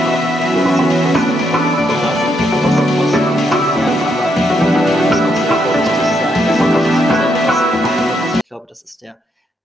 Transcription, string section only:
0.00 3.09 B3 medium
0.00 1.13 F#4 medium
0.00 1.13 E5 medium
1.14 3.11 A4 medium
1.14 3.11 D5 medium
3.13 5.09 G3 medium
3.13 5.09 D4 medium
3.13 8.41 E5 medium
3.13 5.09 F#5 medium
5.11 8.41 B3 medium
5.11 7.08 G4 medium
5.11 7.08 A4 medium
7.09 8.41 F#4 medium

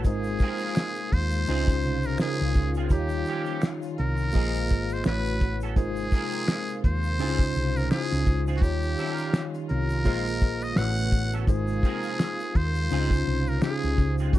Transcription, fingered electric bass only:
0.06 0.37 G#1 medium
1.13 1.45 D#2 medium
1.49 1.85 C#2 loud
1.85 2.16 C2 medium
2.41 2.54 C#2 medium
2.56 2.91 C#2 medium
2.91 3.23 D#2 medium
3.99 4.31 C2 medium
4.36 4.72 A#1 loud
4.72 5.03 G#1 medium
5.06 5.77 A1 loud
5.77 6.09 G#1 loud
6.85 7.20 D#2 medium
7.20 7.52 C#2 medium
7.56 7.88 C2 medium
8.12 8.25 C#2 medium
8.28 8.62 C#2 medium
8.62 8.94 D#2 loud
9.71 10.07 C2 medium
10.07 10.73 A#1 medium
10.78 11.44 A1 loud
11.48 11.80 G#1 loud
12.56 12.88 D#2 medium
12.92 13.23 C#2 loud
13.27 13.59 C2 medium
13.84 13.97 C#2 medium
13.99 14.30 C#2 medium
14.34 14.39 D#2 medium

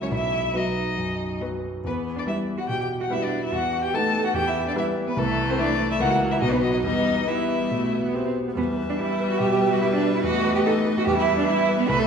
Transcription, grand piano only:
0.00 0.14 C#2 medium
0.00 0.14 F#3 soft
0.00 0.14 E4 soft
0.00 0.14 A#4 soft
0.11 0.53 B1 soft
0.55 0.94 F#3 soft
0.55 0.94 F#4 soft
0.55 0.95 B4 soft
0.98 1.40 F#2 soft
1.41 1.80 F#3 soft
1.41 1.81 F#4 soft
1.41 1.81 B4 soft
1.84 2.26 E2 soft
2.27 2.65 G3 soft
2.27 2.65 E4 soft
2.27 2.65 B4 soft
2.69 3.09 B2 soft
3.11 3.48 G3 soft
3.11 3.49 E4 soft
3.11 3.49 B4 soft
3.52 3.92 E2 soft
3.93 4.31 A3 soft
3.93 4.31 D#4 soft
3.93 4.32 B4 soft
4.34 4.74 E2 medium
4.76 5.13 G3 soft
4.76 5.13 E4 soft
4.76 5.14 B4 soft
5.17 5.57 C2 medium
5.58 5.96 A3 soft
5.58 5.96 E4 soft
5.58 5.96 E5 medium
5.99 6.40 C#2 medium
5.99 6.37 A#3 soft
5.99 6.38 F#4 soft
5.99 6.38 E5 soft
6.41 6.83 B1 medium
6.41 6.80 B3 soft
6.41 6.80 F#4 soft
6.41 6.81 B4 soft
6.83 7.26 E2 soft
7.27 7.67 B3 soft
7.27 7.67 G4 soft
7.27 7.67 B4 soft
7.71 8.13 B2 soft
8.13 8.53 B3 soft
8.13 8.53 G4 soft
8.13 8.53 B4 soft
8.56 9.38 E2 medium
8.77 9.12 B4 soft
8.99 9.33 G4 soft
9.20 9.54 B4 soft
9.40 9.74 B2 soft
9.61 9.95 B4 soft
9.82 10.15 G4 soft
10.02 10.24 B4 soft
10.24 11.04 E2 medium
10.45 10.78 B4 medium
10.66 10.99 D#4 soft
10.87 11.07 B4 medium
11.07 11.87 E2 medium
11.27 11.60 B4 soft
11.48 11.81 E4 medium
11.69 11.89 B4 medium
11.89 12.07 C2 medium

